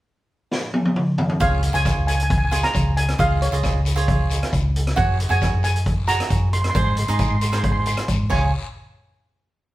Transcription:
0.52 snare medium
0.74 high tom medium
0.85 high tom medium
0.96 mid tom medium
1.18 floor tom medium
1.29 floor tom medium
1.40 1.70 C#2 medium
1.40 1.61 F4 medium
1.40 1.61 G#4 medium
1.40 1.61 C#5 medium
1.40 1.72 F5 medium
1.40 kick loud
1.40 closed hi-hat medium
1.40 long guiro medium
1.63 closed hi-hat medium
1.73 1.94 C#2 medium
1.73 2.21 F4 medium
1.73 2.21 G#4 soft
1.73 2.21 C#5 medium
1.73 2.06 G#5 medium
1.73 closed hi-hat medium
1.85 kick medium
1.85 cross-stick medium
1.85 closed hi-hat medium
1.85 short guiro medium
1.96 2.64 C#2 medium
2.07 2.14 G#5 medium
2.07 closed hi-hat medium
2.07 short guiro medium
2.15 2.22 G#5 medium
2.20 2.29 G#5 medium
2.20 closed hi-hat medium
2.30 2.37 G#5 medium
2.30 kick loud
2.30 closed hi-hat medium
2.30 long guiro medium
2.38 2.44 G#5 medium
2.45 2.51 G#5 medium
2.51 2.92 F4 medium
2.51 2.92 G#4 medium
2.51 2.92 C#5 medium
2.51 2.60 G#5 medium
2.51 closed hi-hat medium
2.51 short guiro medium
2.64 2.98 A#5 medium
2.64 cross-stick medium
2.64 closed hi-hat medium
2.74 3.13 C#2 medium
2.74 kick medium
2.74 closed hi-hat medium
2.74 short guiro medium
2.97 3.20 G#5 medium
2.97 closed hi-hat medium
3.09 cross-stick medium
3.09 closed hi-hat medium
3.18 3.48 C#2 medium
3.18 3.39 F4 medium
3.18 3.39 G#4 medium
3.18 3.39 D#5 medium
3.18 3.40 F5 medium
3.18 kick medium
3.18 closed hi-hat medium
3.18 long guiro medium
3.42 3.83 C#5 medium
3.42 closed hi-hat medium
3.52 3.71 C#2 medium
3.52 3.79 F4 medium
3.52 3.79 G#4 medium
3.52 3.79 D#5 medium
3.52 closed hi-hat medium
3.63 kick medium
3.63 cross-stick medium
3.63 closed hi-hat medium
3.63 short guiro medium
3.74 4.41 C#2 medium
3.85 closed hi-hat medium
3.85 short guiro medium
3.96 4.50 F4 medium
3.96 4.50 G#4 medium
3.96 4.50 C#5 medium
3.96 closed hi-hat soft
4.08 kick medium
4.08 closed hi-hat medium
4.08 long guiro medium
4.30 closed hi-hat medium
4.30 short guiro medium
4.43 cross-stick medium
4.43 closed hi-hat medium
4.53 4.91 C#2 medium
4.53 kick medium
4.53 closed hi-hat medium
4.53 short guiro medium
4.76 closed hi-hat medium
4.87 cross-stick medium
4.87 closed hi-hat soft
4.96 5.26 F#2 medium
4.96 5.17 F#4 medium
4.96 5.17 G#4 medium
4.96 5.17 C#5 medium
4.96 5.31 F#5 medium
4.96 kick loud
4.96 closed hi-hat medium
4.96 long guiro medium
5.20 closed hi-hat medium
5.29 5.50 F#2 medium
5.29 5.76 F#4 medium
5.29 5.77 G#4 medium
5.29 5.77 C#5 medium
5.29 5.63 G#5 medium
5.29 closed hi-hat soft
5.41 kick medium
5.41 cross-stick medium
5.41 closed hi-hat medium
5.41 short guiro medium
5.53 6.20 F#2 medium
5.63 6.05 G#5 medium
5.63 closed hi-hat medium
5.63 short guiro medium
5.76 closed hi-hat medium
5.85 kick medium
5.85 closed hi-hat medium
5.85 long guiro medium
6.07 6.48 F#4 medium
6.07 6.48 G#4 medium
6.07 6.48 C#5 medium
6.07 6.54 A#5 medium
6.07 closed hi-hat medium
6.07 short guiro medium
6.20 cross-stick medium
6.20 closed hi-hat medium
6.30 6.69 F#2 medium
6.30 kick medium
6.30 closed hi-hat medium
6.30 short guiro medium
6.53 6.60 C6 medium
6.53 closed hi-hat medium
6.62 6.68 C6 medium
6.62 cross-stick medium
6.62 closed hi-hat medium
6.70 6.75 C6 medium
6.74 7.04 G#2 medium
6.74 6.95 D#4 medium
6.74 6.95 G#4 soft
6.74 6.95 C5 medium
6.74 6.83 C6 medium
6.74 kick loud
6.74 closed hi-hat medium
6.74 long guiro medium
6.84 6.90 C6 medium
6.92 6.98 C6 soft
6.97 7.05 C6 medium
6.97 closed hi-hat medium
7.07 7.28 G#2 medium
7.07 7.35 D#4 medium
7.07 7.35 G#4 medium
7.07 7.36 D#5 medium
7.07 7.12 C6 soft
7.07 closed hi-hat medium
7.14 7.20 C6 medium
7.19 7.28 C6 soft
7.19 kick medium
7.19 closed hi-hat medium
7.19 short guiro medium
7.29 7.98 G#2 medium
7.29 7.34 C6 medium
7.35 7.41 C6 medium
7.41 7.49 C6 medium
7.41 closed hi-hat medium
7.41 short guiro medium
7.50 8.06 D#4 medium
7.50 8.06 G#4 medium
7.50 8.06 C5 medium
7.50 7.57 C6 medium
7.50 cross-stick medium
7.50 closed hi-hat medium
7.58 7.63 C6 medium
7.63 7.71 C6 medium
7.63 kick medium
7.63 closed hi-hat medium
7.63 long guiro medium
7.72 7.79 C6 medium
7.80 7.86 C6 medium
7.86 7.94 C6 medium
7.86 closed hi-hat medium
7.86 short guiro medium
7.97 cross-stick medium
7.97 closed hi-hat medium
8.08 8.27 G#2 medium
8.08 kick medium
8.08 closed hi-hat medium
8.08 short guiro medium
8.30 8.51 C#2 medium
8.30 8.51 F4 medium
8.30 8.51 G#4 medium
8.30 8.51 C#5 medium
8.30 8.52 G#5 medium
8.30 kick medium
8.30 crash medium
8.30 long guiro medium

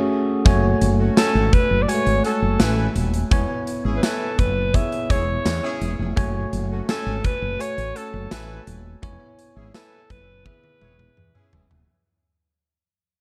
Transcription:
0.00 0.45 A3 loud
0.00 0.48 C#4 loud
0.00 0.46 F#4 loud
0.00 0.48 G#4 loud
0.00 0.46 C#5 loud
0.45 0.73 F#1 loud
0.45 1.57 A3 medium
0.45 1.57 F#4 medium
0.45 1.57 C#5 loud
0.45 1.57 G#5 medium
0.45 kick loud
0.45 closed hi-hat medium
0.81 1.08 F#1 loud
0.81 closed hi-hat medium
0.99 1.14 A3 medium
0.99 1.14 C#4 medium
0.99 1.14 F#4 medium
1.17 1.46 A3 loud
1.17 1.46 C#4 loud
1.17 1.55 A4 medium
1.17 1.46 G#5 loud
1.17 snare loud
1.17 closed hi-hat medium
1.17 tambourine medium
1.35 1.48 G#1 medium
1.53 1.84 B4 loud
1.53 kick loud
1.53 closed hi-hat medium
1.71 1.84 F#1 medium
1.82 1.91 D5 medium
1.88 1.95 G#3 medium
1.88 3.00 F#4 medium
1.88 2.24 C#5 loud
1.88 3.00 C#5 medium
1.88 3.00 G#5 medium
1.88 closed hi-hat medium
1.94 3.03 A3 medium
2.06 2.20 G#1 medium
2.06 closed hi-hat medium
2.24 2.39 C#4 medium
2.24 2.38 F#4 medium
2.24 2.39 A4 medium
2.24 2.92 A4 medium
2.24 closed hi-hat medium
2.42 2.56 F#1 medium
2.60 2.87 A1 medium
2.60 2.89 E4 medium
2.60 2.89 B4 loud
2.60 2.89 G#5 loud
2.60 snare loud
2.60 closed hi-hat medium
2.60 tambourine medium
2.95 3.22 D#1 medium
2.95 closed hi-hat medium
3.14 closed hi-hat medium
3.31 3.45 E1 loud
3.31 4.42 B3 medium
3.31 4.43 E4 medium
3.31 4.43 C#5 medium
3.31 4.43 G#5 medium
3.31 kick loud
3.31 closed hi-hat medium
3.67 closed hi-hat medium
3.85 3.98 G#1 medium
3.85 3.99 C#4 medium
3.85 3.99 E4 medium
3.85 3.99 G#4 loud
3.97 4.05 B4 medium
4.03 4.31 E4 medium
4.03 4.41 A4 medium
4.03 4.31 B4 loud
4.03 4.31 G#5 loud
4.03 snare loud
4.03 closed hi-hat medium
4.03 tambourine medium
4.39 4.79 F#1 medium
4.39 4.77 B4 medium
4.39 kick medium
4.39 closed hi-hat medium
4.74 5.85 B3 medium
4.74 5.85 E4 medium
4.74 5.86 G#4 medium
4.74 5.86 C#5 medium
4.74 5.12 E5 loud
4.74 kick loud
4.74 closed hi-hat medium
4.92 closed hi-hat medium
5.10 5.37 E1 loud
5.10 5.24 E4 medium
5.10 5.24 G#4 medium
5.10 5.24 C#5 medium
5.10 5.82 C#5 medium
5.10 kick medium
5.10 closed hi-hat medium
5.45 5.59 E2 loud
5.45 snare loud
5.45 closed hi-hat medium
5.45 tambourine medium
5.64 5.92 C#4 loud
5.64 5.92 E4 loud
5.64 5.92 G#4 loud
5.81 5.95 E1 medium
5.81 closed hi-hat medium
5.99 6.13 F1 medium
6.16 6.44 F#1 loud
6.16 7.28 A3 medium
6.16 7.28 F#4 medium
6.16 7.28 C#5 medium
6.16 7.28 G#5 medium
6.16 kick loud
6.16 closed hi-hat medium
6.53 6.80 F#1 loud
6.53 closed hi-hat medium
6.71 6.85 A3 medium
6.71 6.85 C#4 medium
6.71 6.85 F#4 medium
6.89 7.17 A3 loud
6.89 7.17 C#4 loud
6.89 7.27 A4 medium
6.89 7.17 G#5 loud
6.89 snare loud
6.89 closed hi-hat medium
6.89 tambourine medium
7.06 7.20 G#1 medium
7.24 7.62 B4 loud
7.24 kick medium
7.24 closed hi-hat medium
7.42 7.55 F#1 medium
7.59 8.71 A3 medium
7.59 8.71 F#4 medium
7.59 7.98 C#5 loud
7.59 8.71 C#5 medium
7.59 8.71 G#5 medium
7.59 closed hi-hat medium
7.78 7.91 A1 medium
7.78 closed hi-hat soft
7.96 8.10 C#4 medium
7.96 8.10 F#4 medium
7.96 8.10 A4 medium
7.96 8.67 A4 medium
7.96 closed hi-hat medium
8.14 8.27 F#1 loud
8.31 8.58 A1 medium
8.31 8.60 E4 medium
8.31 8.60 B4 loud
8.31 8.60 G#5 loud
8.31 snare loud
8.31 closed hi-hat medium
8.31 tambourine medium
8.67 8.94 D#1 medium
8.67 closed hi-hat medium
9.02 9.16 E1 loud
9.02 10.14 B3 medium
9.02 10.14 E4 medium
9.02 10.14 C#5 medium
9.02 10.14 G#5 medium
9.02 kick loud
9.02 closed hi-hat medium
9.39 closed hi-hat medium
9.56 9.70 G#1 medium
9.56 9.71 C#4 medium
9.56 9.71 E4 medium
9.56 9.71 G#4 loud
9.74 10.03 E4 medium
9.74 10.12 A4 loud
9.74 10.03 B4 loud
9.74 10.03 G#5 loud
9.74 snare loud
9.74 closed hi-hat medium
9.74 tambourine medium
10.10 10.50 F#1 medium
10.10 10.45 B4 loud
10.10 kick medium
10.10 closed hi-hat medium
10.45 11.56 B3 medium
10.45 11.57 E4 medium
10.45 11.57 G#4 medium
10.45 11.49 B4 medium
10.45 11.57 E5 medium
10.45 kick loud
10.45 high tom medium
10.64 high tom medium
10.81 11.08 E1 loud
10.81 10.96 E4 medium
10.81 10.96 G#4 medium
10.81 10.96 C#5 medium
10.81 mid tom medium
10.99 mid tom medium
11.17 11.31 E2 loud
11.17 mid tom medium
11.35 11.64 C#4 loud
11.35 11.64 E4 loud
11.35 11.64 G#4 loud
11.35 mid tom medium
11.53 11.66 E1 medium
11.53 floor tom loud
11.71 11.84 D#1 medium
11.71 floor tom medium

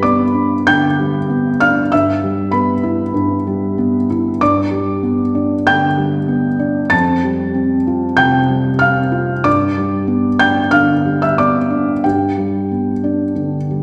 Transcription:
0.00 0.63 G2 soft
0.00 0.22 G3 soft
0.00 0.54 B3 soft
0.00 1.95 B4 medium
0.00 0.64 D5 soft
0.00 1.94 B5 medium
0.00 0.67 D6 medium
0.34 0.86 D4 soft
0.67 1.17 D3 soft
0.67 1.57 G5 medium
0.67 1.61 G6 loud
0.99 1.49 G3 soft
1.30 1.79 B3 soft
1.60 1.92 D4 soft
1.60 1.90 F5 medium
1.60 1.92 F6 medium
1.92 3.12 G2 soft
1.92 2.50 E5 medium
1.92 2.54 E6 medium
2.24 2.73 G3 soft
2.51 3.03 B3 soft
2.51 4.05 B4 soft
2.51 4.08 B5 medium
2.83 3.34 E4 medium
3.14 4.36 G2 soft
3.47 3.97 G3 soft
3.78 4.28 B3 soft
4.10 4.41 E4 medium
4.41 5.64 G2 medium
4.41 5.64 D5 medium
4.41 5.68 D6 medium
4.71 5.22 G3 soft
5.03 5.54 B3 soft
5.35 5.86 D4 soft
5.66 6.17 D3 soft
5.66 6.89 G5 medium
5.66 6.92 G6 medium
5.97 6.48 G3 soft
6.28 6.79 B3 soft
6.59 6.92 D4 medium
6.90 8.14 F2 medium
6.90 8.14 A5 medium
6.90 8.18 A6 medium
7.24 7.75 G3 soft
7.54 8.05 C4 soft
7.87 8.38 F4 soft
8.17 8.69 C3 soft
8.17 8.78 G5 medium
8.17 8.81 G6 loud
8.48 9.00 G3 soft
8.79 9.32 C4 soft
8.79 9.41 F5 medium
8.79 9.44 F6 medium
9.12 9.45 F4 medium
9.44 10.69 G2 medium
9.44 10.37 D5 medium
9.44 10.41 D6 medium
9.78 10.29 G3 soft
10.07 10.59 B3 soft
10.39 10.92 D4 soft
10.39 10.70 G5 medium
10.39 10.72 G6 loud
10.71 11.24 D3 soft
10.71 11.18 F5 medium
10.71 11.21 F6 medium
11.05 11.57 G3 soft
11.22 11.37 E5 medium
11.22 11.38 E6 medium
11.38 11.91 B3 soft
11.38 12.01 D5 medium
11.38 12.04 D6 medium
11.70 12.04 D4 soft
12.04 13.33 G2 soft
12.04 13.83 G4 soft
12.04 13.83 G5 medium
12.38 12.90 G3 soft
12.71 13.24 B3 soft
13.04 13.56 D4 soft
13.35 13.83 D3 soft
13.71 13.83 G3 soft

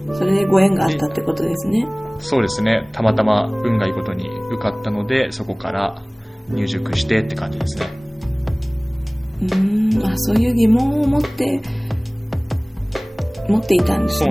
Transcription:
0.05 1.21 D3 medium
0.05 1.21 A3 medium
0.05 1.22 E4 medium
0.05 1.23 F#4 medium
0.05 0.79 D5 loud
0.11 1.23 A4 medium
0.78 1.76 C#5 medium
1.81 2.19 A4 medium
2.23 2.87 B4 medium
3.05 4.45 A2 medium
3.05 4.46 A3 medium
3.05 4.47 C4 medium
3.05 4.47 G4 medium
3.11 4.48 A4 medium
3.52 4.16 C5 medium
4.21 5.19 B4 medium
5.67 5.89 A4 medium
6.48 6.80 A2 medium
6.48 6.81 A3 medium
6.48 6.81 C4 medium
6.52 6.82 G4 medium
6.52 6.83 B4 medium
6.91 7.52 D2 medium
6.91 8.06 D3 medium
6.91 8.07 A3 medium
6.91 8.08 E4 medium
6.91 kick loud
6.91 closed hi-hat medium
6.96 8.09 F#4 medium
6.96 8.09 C#5 medium
7.37 closed hi-hat medium
7.61 7.76 C#2 medium
7.61 kick medium
7.77 snare loud
7.77 closed hi-hat medium
7.82 finger snap medium
8.21 9.29 B1 medium
8.21 closed hi-hat soft
8.47 kick medium
8.62 closed hi-hat medium
9.07 closed hi-hat medium
9.34 9.48 A1 medium
9.48 snare loud
9.48 closed hi-hat medium
9.53 finger snap medium
9.91 10.90 A1 medium
9.91 11.31 A2 medium
9.91 11.32 A3 medium
9.91 11.32 C4 medium
9.91 closed hi-hat medium
9.95 11.33 G4 medium
9.95 11.34 B4 medium
10.36 kick loud
10.36 closed hi-hat medium
10.79 closed hi-hat medium
11.03 11.20 B1 medium
11.03 closed hi-hat soft
11.20 snare loud
11.20 closed hi-hat medium
11.25 finger snap medium
11.64 12.72 A1 medium
11.64 closed hi-hat soft
11.91 kick medium
11.91 closed hi-hat soft
12.06 closed hi-hat medium
12.33 kick medium
12.50 kick medium
12.50 closed hi-hat medium
12.77 12.91 G1 medium
12.92 13.18 A4 soft
12.92 13.18 C5 medium
12.92 snare loud
12.92 closed hi-hat medium
12.96 finger snap medium
13.18 13.36 B4 medium
13.18 13.36 D5 medium
13.18 kick medium
13.34 13.73 A1 medium
13.34 13.61 C5 medium
13.34 13.61 E5 medium
13.34 closed hi-hat medium
13.63 13.82 A4 soft
13.63 14.03 C5 medium
13.63 closed hi-hat soft
13.78 14.26 D2 loud
13.78 14.26 D3 medium
13.78 14.26 A3 medium
13.78 14.26 E4 medium
13.78 14.26 D5 loud
13.78 kick loud
13.78 closed hi-hat medium
13.82 13.88 F4 medium
13.82 14.26 A4 medium
13.88 14.26 F#4 medium
14.23 closed hi-hat medium

